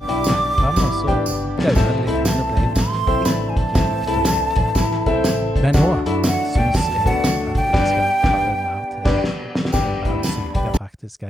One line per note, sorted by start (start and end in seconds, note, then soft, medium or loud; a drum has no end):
0.00 0.54 G2 medium
0.00 1.73 G3 medium
0.00 1.73 B3 medium
0.00 1.72 D4 medium
0.00 1.55 D6 loud
0.08 0.50 B1 medium
0.08 0.73 D4 medium
0.08 0.23 E4 medium
0.08 0.73 G4 medium
0.08 0.73 B4 medium
0.08 0.73 D5 medium
0.08 0.74 G5 medium
0.08 closed hi-hat medium
0.08 muted conga soft
0.24 0.52 D4 medium
0.24 snare loud
0.24 closed hi-hat loud
0.24 tambourine medium
0.24 high conga medium
0.58 0.73 G1 medium
0.58 0.73 D4 medium
0.58 kick loud
0.58 closed hi-hat medium
0.58 low conga medium
0.76 1.03 G1 loud
0.76 1.24 E4 medium
0.76 kick medium
0.76 snare loud
0.76 closed hi-hat medium
0.76 tambourine medium
0.76 muted conga soft
0.76 low conga medium
1.07 1.23 A1 medium
1.07 1.60 D4 loud
1.07 1.60 G4 medium
1.07 1.60 B4 medium
1.07 1.60 D5 medium
1.07 1.60 G5 loud
1.07 kick medium
1.07 closed hi-hat medium
1.07 muted conga soft
1.07 low conga medium
1.26 1.53 G1 loud
1.26 tambourine medium
1.26 high conga medium
1.42 high conga medium
1.58 1.73 A#1 medium
1.58 1.72 D4 medium
1.58 snare medium
1.58 high conga medium
1.68 snare loud
1.75 2.02 A1 loud
1.75 2.53 A2 medium
1.75 5.71 E3 medium
1.75 7.71 A3 medium
1.75 1.98 C4 medium
1.75 5.71 C4 medium
1.75 1.98 E4 medium
1.75 2.01 A4 medium
1.75 1.98 A4 medium
1.75 1.98 C5 medium
1.75 1.99 E5 loud
1.75 kick loud
1.75 snare loud
1.75 tambourine medium
1.75 splash medium
1.75 muted conga medium
2.07 2.49 C2 medium
2.07 2.72 C4 medium
2.07 2.22 E4 medium
2.07 2.73 E4 medium
2.07 2.73 A4 medium
2.07 2.73 C5 medium
2.07 2.12 D#5 medium
2.07 closed hi-hat medium
2.07 muted conga medium
2.14 2.76 E5 medium
2.25 2.72 A5 medium
2.25 snare loud
2.25 closed hi-hat loud
2.25 tambourine medium
2.25 high conga medium
2.57 2.72 A1 medium
2.57 2.72 D4 medium
2.57 kick loud
2.57 closed hi-hat medium
2.57 low conga medium
2.75 3.02 A1 loud
2.75 3.27 C6 loud
2.75 kick medium
2.75 snare loud
2.75 closed hi-hat medium
2.75 tambourine medium
2.75 muted conga soft
2.75 low conga medium
2.92 snare soft
3.06 3.23 B1 medium
3.06 3.59 C4 medium
3.06 3.22 C4 medium
3.06 3.59 E4 medium
3.06 3.59 A4 medium
3.06 3.59 C5 medium
3.06 3.60 E5 medium
3.06 kick medium
3.06 closed hi-hat medium
3.25 3.52 A1 medium
3.25 3.73 D4 medium
3.25 3.51 B5 loud
3.25 snare loud
3.25 closed hi-hat medium
3.25 tambourine medium
3.25 high conga medium
3.40 high conga soft
3.49 3.58 G#5 medium
3.57 3.72 A#1 medium
3.57 5.56 A5 loud
3.57 kick medium
3.57 closed hi-hat medium
3.57 high conga medium
3.75 4.01 A1 loud
3.75 4.52 A2 medium
3.75 3.97 C4 medium
3.75 3.97 E4 medium
3.75 3.97 A4 medium
3.75 3.97 C5 medium
3.75 3.98 E5 medium
3.75 kick loud
3.75 snare loud
3.75 closed hi-hat medium
3.75 tambourine medium
3.75 muted conga medium
4.06 4.48 C2 medium
4.06 4.72 C4 medium
4.06 4.72 E4 medium
4.06 4.22 E4 medium
4.06 4.72 A4 medium
4.06 4.72 C5 medium
4.06 4.72 E5 medium
4.06 closed hi-hat medium
4.06 muted conga soft
4.25 4.51 D4 medium
4.25 snare loud
4.25 closed hi-hat loud
4.25 tambourine loud
4.25 high conga medium
4.56 4.72 A1 medium
4.56 4.72 D4 medium
4.56 kick loud
4.56 closed hi-hat medium
4.56 low conga medium
4.75 5.01 A1 loud
4.75 5.22 E4 medium
4.75 kick loud
4.75 snare loud
4.75 closed hi-hat medium
4.75 tambourine medium
4.75 muted conga soft
4.75 low conga medium
4.91 snare soft
5.06 5.22 B1 medium
5.06 5.58 C4 loud
5.06 5.59 E4 medium
5.06 5.59 A4 loud
5.06 5.11 B4 medium
5.06 5.59 E5 loud
5.06 kick medium
5.06 closed hi-hat medium
5.06 muted conga soft
5.13 5.62 C5 medium
5.24 5.51 A1 medium
5.24 snare loud
5.24 closed hi-hat loud
5.24 tambourine medium
5.24 high conga medium
5.40 high conga medium
5.56 5.71 D#2 loud
5.56 5.71 D4 medium
5.56 kick medium
5.56 closed hi-hat medium
5.56 high conga medium
5.73 6.00 D2 loud
5.73 6.52 D3 medium
5.73 7.71 F#3 medium
5.73 9.69 D4 medium
5.73 5.97 D4 medium
5.73 5.99 D4 medium
5.73 5.97 F#4 medium
5.73 5.97 A4 medium
5.73 5.97 D5 medium
5.73 5.97 F#5 loud
5.73 kick loud
5.73 snare loud
5.73 closed hi-hat medium
5.73 tambourine medium
5.73 muted conga medium
6.05 6.34 F#2 loud
6.05 6.71 D4 medium
6.05 6.20 E4 medium
6.05 6.71 F#4 medium
6.05 6.71 A4 medium
6.05 6.71 D5 medium
6.05 6.72 E5 medium
6.05 closed hi-hat medium
6.05 muted conga soft
6.24 snare loud
6.24 closed hi-hat medium
6.24 tambourine loud
6.24 high conga medium
6.28 6.60 F#5 loud
6.55 6.63 D2 medium
6.55 6.70 D4 medium
6.55 6.77 G5 loud
6.55 kick loud
6.55 closed hi-hat medium
6.55 low conga medium
6.65 6.73 D2 loud
6.74 7.01 E2 loud
6.74 7.06 A5 loud
6.74 kick loud
6.74 snare loud
6.74 closed hi-hat medium
6.74 tambourine medium
6.74 muted conga medium
6.74 low conga medium
6.90 snare soft
7.05 7.21 D2 medium
7.05 7.20 B3 medium
7.05 7.58 D4 medium
7.05 7.58 F#4 medium
7.05 7.58 A4 medium
7.05 7.58 D5 medium
7.05 7.53 F#5 loud
7.05 7.58 A5 medium
7.05 kick medium
7.05 closed hi-hat medium
7.24 7.50 D2 loud
7.24 7.71 D4 medium
7.24 snare loud
7.24 closed hi-hat medium
7.24 tambourine medium
7.24 high conga medium
7.39 high conga medium
7.55 7.71 G#1 medium
7.55 9.20 G5 loud
7.55 kick medium
7.55 closed hi-hat medium
7.55 high conga medium
7.73 7.96 G1 loud
7.73 7.95 G2 loud
7.73 9.71 G3 medium
7.73 9.71 B3 medium
7.73 7.95 D4 loud
7.73 7.95 G4 loud
7.73 7.95 B4 loud
7.73 7.95 D5 loud
7.73 7.95 G5 loud
7.73 kick loud
7.73 snare loud
7.73 crash medium
8.23 8.45 G1 loud
8.23 8.45 D4 loud
8.23 8.45 G4 loud
8.23 8.45 B4 medium
8.23 8.45 D5 loud
8.23 8.45 G5 loud
8.23 kick loud
8.23 snare loud
9.05 9.18 G1 loud
9.05 9.17 D4 loud
9.05 9.18 G4 loud
9.05 9.18 B4 loud
9.05 9.18 D5 loud
9.05 kick loud
9.05 snare loud
9.05 crash medium
9.24 snare medium
9.55 snare loud
9.65 snare loud
9.72 10.00 G1 loud
9.72 10.51 G2 medium
9.72 10.77 G3 medium
9.72 10.77 B3 medium
9.72 10.77 D4 medium
9.72 10.27 G4 medium
9.72 9.99 G4 medium
9.72 10.27 B4 medium
9.72 10.28 D5 medium
9.72 10.28 G5 medium
9.72 kick loud
9.72 snare loud
9.72 crash medium
9.72 tambourine medium
9.72 muted conga medium
10.05 10.47 D2 medium
10.05 10.20 E4 medium
10.05 kick medium
10.05 closed hi-hat medium
10.05 muted conga soft
10.23 10.71 D4 medium
10.23 10.53 B5 medium
10.23 snare medium
10.23 closed hi-hat medium
10.23 tambourine medium
10.23 high conga medium
10.55 10.71 B1 medium
10.55 10.77 G4 medium
10.55 10.77 B4 medium
10.55 10.77 D5 medium
10.55 10.77 G5 medium
10.55 10.75 B5 loud
10.55 kick medium
10.55 closed hi-hat medium
10.74 10.77 G1 medium
10.74 10.77 E4 medium
10.74 10.77 A5 loud
10.74 kick medium
10.74 closed hi-hat medium
10.74 tambourine medium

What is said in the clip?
trakk fram, og så daua det litt hen og ble litt kjipt og kjedelig. Men nå syns jeg at vi skal ta det mer til det, til det mer synlige, praktiske